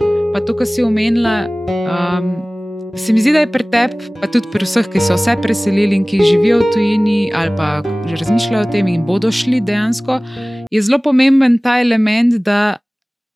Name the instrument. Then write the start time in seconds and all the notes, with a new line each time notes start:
nylon-string guitar
Already playing: F2 G#3 F4
0.01 G#4
1.25 F4
1.68 F#3 F#4
2.12 F#3
2.93 F#3
3.75 D4
4.15 E3
4.56 F#3
4.97 G2 A#4
5.38 D4
6.19 G#4
6.61 A#4
7.43 G2
7.84 G#2 G4
8.26 A#2 F4
8.69 D4
10.37 A#3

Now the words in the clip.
Pa to, kar si omenila, um, se mi zdi, da je pri tebi, pa tudi pri vseh, ki so se preselili in ki živijo v tujini ali pa že razmišljajo o tem in bodo šli dejansko, je zelo pomemben ta element, da